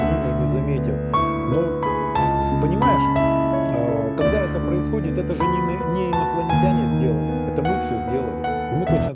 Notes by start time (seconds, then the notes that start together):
0.00 D2 E5
0.39 D3
0.77 B3
1.13 E4 C#6
1.52 B4
1.83 G#4 B5
2.15 C#2 A5
2.52 C#3
2.82 C#4 B5
3.16 E4 E5
3.53 C#5
3.89 A4
4.21 D2 D5
4.63 D3
5.04 B3
5.40 F#4 B5
5.80 B4
6.13 F#4 A5
6.49 D#2 G#5
6.91 D#3
7.29 B3
7.65 F#4 F#5
8.08 B4
8.44 A4 F#5
8.87 E1 E2 E5